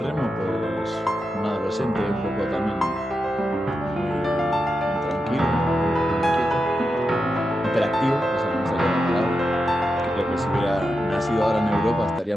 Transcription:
grand piano
Already playing: A1 A3 E4 A4 C5 E5 C6
0.03 E2
0.17 A1
0.32 A3
0.48 E4
0.63 C5
0.77 A4
0.92 E5
1.07 C6
1.21 E5
1.37 A4
1.51 C5
1.66 A3
1.80 E2
1.95 C2
2.09 G3
2.24 E4
2.39 C5
2.53 G4
2.67 E5
2.81 C6
2.96 E5
3.11 G4
3.24 C5
3.38 G3
3.52 G2
3.67 D2
3.81 D4
3.96 F4
4.10 A4
4.24 D5
4.39 F5
4.53 A5
4.67 F5
4.81 D5
4.95 A4
5.09 D4
5.24 A2
5.38 E1 E2
5.53 B3
5.67 E4
5.82 G#4
5.95 B4
6.09 E5
6.23 G#5
6.37 E5
6.51 B4
6.66 G#4
6.80 B3
6.95 B2
7.09 A1
7.22 C4
7.36 E4
7.51 A4
7.64 C5
7.79 E5
7.93 A5
8.08 E5
8.22 C5
8.37 A4
8.51 C4
8.65 E2
8.78 F1 F2
8.94 C4
9.09 F4
9.24 A4
9.39 C5
9.53 F5
9.68 A5
9.82 F5
9.97 C5
10.11 A4
10.25 C4
10.39 C3
10.54 D2
10.68 D4
10.82 F4
10.97 A4
11.12 D5
11.27 F5
11.41 A5
11.57 F5
11.72 E2
11.88 D4
12.03 E4

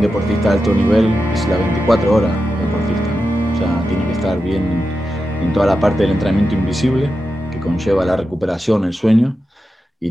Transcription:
cello
Already playing: A#2 A#3
0.10 D#2 G#3
0.58 A#2 A#3
1.05 D#2 A#2 F3 D4
1.56 A#2 D4
2.07 D#2 G3
2.62 A#2 G#3 D4
3.21 D#2 A#3
3.83 A#2 G#3 D4
4.47 D#2 A#2 D#3 D#4

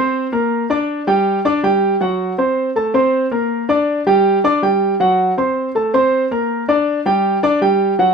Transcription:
grand piano
Already playing: C4 C5 C6
0.32 A#3 A#4 A#5
0.70 D4 D5 D6
1.07 G3 G4 G5
1.45 D4 D5 D6
1.63 G3 G4 G5
2.01 F#3 F#4 F#5
2.38 C4 C5 C6
2.76 A3 A4 A5
2.94 C4 C5 C6
3.31 A#3 A#4 A#5
3.69 D4 D5 D6
4.07 G3 G4 G5
4.44 D4 D5 D6
4.62 G3 G4 G5
5.00 F#3 F#4 F#5
5.38 C4 C5 C6
5.75 A3 A4 A5
5.94 C4 C5 C6
6.31 A#3 A#4 A#5
6.68 D4 D5 D6
7.06 G3 G4 G5
7.43 D4 D5 D6
7.61 G3 G4 G5
7.99 F#3 F#4 F#5

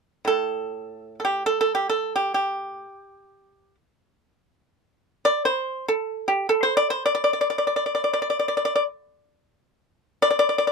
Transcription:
pipa
0.25 A2 A4
1.20 A4
1.25 G4
1.46 A4
1.61 A4
1.75 G4
1.90 A4
2.16 G4
2.34 G4
5.25 D5
5.45 C5
5.88 A4
6.28 G4
6.49 A4
6.63 C5
6.77 D5
6.90 C5
7.06 D5
7.15 D5
7.24 D5
7.33 D5
7.41 D5
7.50 D5
7.58 D5
7.67 D5
7.76 D5
7.86 D5
7.95 D5
8.04 D5
8.13 D5
8.22 D5
8.30 D5
8.39 D5
8.48 D5
8.57 D5
8.65 D5
8.76 D5
10.22 D5
10.31 D5
10.39 D5
10.49 D5
10.58 D5
10.67 D5

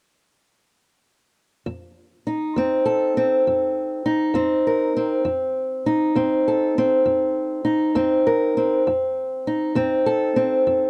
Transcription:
steel-string acoustic guitar
1.66 F2
2.27 D#4
2.56 F2 C4
2.85 A4
3.17 C4
3.47 F2
4.06 D#4
4.34 F2 C4
4.67 A#4
4.97 C4
5.25 F2
5.86 D#4
6.15 F2 C4
6.48 A4
6.78 C4
7.06 F2
7.65 D#4
7.95 F2 C4
8.27 A#4
8.57 C4
8.87 F2
9.47 D#4
9.75 F2 C4
10.06 A4
10.36 C4
10.67 F2

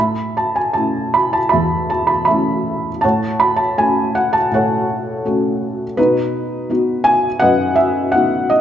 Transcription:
felt piano
Already playing: A2 B5
0.00 E5
0.37 A5
0.56 G#5
0.73 A3 C#4 E4 A5
1.14 B5
1.33 A5
1.49 E5 B5
1.53 E2
1.90 A5
2.07 B5
2.25 A3 E5 B5
2.29 C#4 E4
3.01 A2 C#5 F#5 A5
3.40 B5
3.56 A5
3.78 A3 C#4 F#4 G#5
4.15 F#5
4.33 A5
4.51 A2 C#5 F#5
4.56 A4
5.25 A3 C#4 F#4
5.97 B2 D#4 F#4 B4
6.70 B3 D#4 F#4
7.04 G#5
7.39 F#2 B4 D#5 F#5
7.76 E5
8.12 B3 D#4 F#4 F#5
8.50 D#5

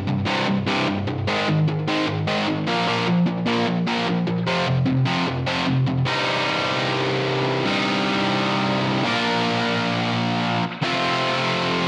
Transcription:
distorted electric guitar
0.07 C2 G2
0.26 C2 G2 C3
0.47 C2 G2
0.67 C2 G2 C3
0.87 C2 G2
1.07 C2 G2
1.27 G#2 D#3 G#3
1.48 G#2 D#3
1.68 G#2 D#3
1.88 G#2 D#3 G#3
2.07 G#2 D#3
2.27 G#2 D#3 G#3
2.48 G#2 D#3
2.67 A#2 F3 A#3
2.87 A#2 F3 A#3
3.07 A#2 F3
3.26 A#2 F3
3.46 A#2 F3 A#3
3.67 A#2 F3
3.87 A#2 F3 A#3
4.07 A#2 F3
4.27 A#2 F3
4.46 F2 C3 F3
4.67 F2 C3
4.86 F2 C3
5.05 F2 C3 F3
5.27 F2 C3
5.46 F2 C3 F3
5.66 F2 C3
5.87 F2 C3
6.05 C2 G2 C3 G3 D#4
7.65 C2 G2 C3 G3 D#4
9.04 A#2 F3 A#3 D4 F4 A#4
10.82 F2 C3 F3 A3 C4 F4

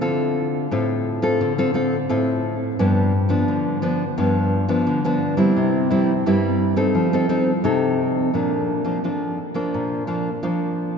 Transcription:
nylon-string guitar
0.01 D3 C4 F4 A4
0.71 A2 C4 F4 A4
1.22 C4 F4 A4
1.41 D3
1.58 C4 F4 A4
1.74 C4 F4 A4
2.09 A2 C4 F4 A4
2.79 G2 F3 B3 D4
3.29 F3 B3 D4
3.48 D3
3.82 F3 B3 D4
4.18 G2 F3 B3 D4
4.69 F3 B3 D4
4.87 D3
5.04 F3 B3 D4
5.37 G3 C4 E4
5.57 C3
5.91 G3 C4 E4
6.26 G2 G3 C4 E4
6.76 C4 D#4 A4
6.95 F3
7.13 C4 D#4 A4
7.29 C4 D#4 A4
7.64 C3 C4 D#4 A4
8.34 A#2 F3 A#3 D4
8.84 F3 A#3 D4
9.04 F3 A#3 D4
9.54 F3 A#3 D4
9.74 A#2
10.07 F3 A#3 D4
10.43 F3 A#3 D4

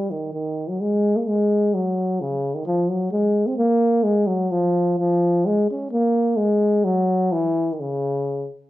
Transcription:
euphonium
Already playing: G3
0.11 D#3
0.33 D#3
0.69 F#3
0.81 G#3
1.16 A#3
1.28 G#3
1.74 F#3
2.21 C#3
2.54 D#3
2.66 F3
2.88 F#3
3.12 G#3
3.46 C4
3.57 A#3
4.03 G#3
4.27 F#3
4.51 F3
4.99 F3
5.46 G#3
5.71 C#4
5.92 A#3
6.37 G#3
6.85 F#3
7.32 E3
7.73 D#3
7.80 C#3

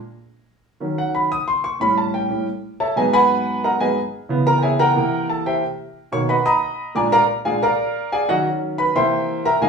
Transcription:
grand piano
0.80 D#3 F#3 C#4
0.98 F#5
1.15 B5
1.32 D#6
1.48 C6
1.64 C#6
1.80 A2 G3 C#4 B5
1.97 A5
2.14 G5
2.30 A2 G3 C#4
2.80 A4 C#5 E5 A5
2.96 G#2 F#3 B3 G#4 B4 D#5 G#5
3.13 B4 F#5 G#5 B5
3.64 A#4 D#5 F#5 A#5
3.80 G#2 F#3 B3 G#4 B4 D#5 G#5
4.29 C#3 E3 B3
4.47 A#4 A#5
4.58 G5
4.63 G#4 C#5 E5 G#5
4.79 A#4 F#5 G5 A#5
4.95 C3 E3 A#3
5.29 A4 A5
5.46 G4 C5 E5 G5
6.12 B2 D#3 A#3 C#5 C#6
6.29 B4 D#5 F#5 B5
6.46 D#5 A#5 B5 D#6
6.95 A#2 G#3 D4 D5 G#5 A#5 D6
7.12 A#4 D5 F5 A#5
7.45 A#2 G#3 D4 G#4 D5 F5 G#5
7.63 A#4 D5 F5 A#5
8.12 G#4 D5 F5 G#5
8.28 D#3 F#3 C#4 F#4 C#5 D#5 F#5
8.78 B4 B5
8.95 C3 E3 A#3 C5 E5 G5 C6
9.45 A#4 E5 G5 A#5
9.61 F2 D#3 G#3 G#4 D#5 F5 G#5

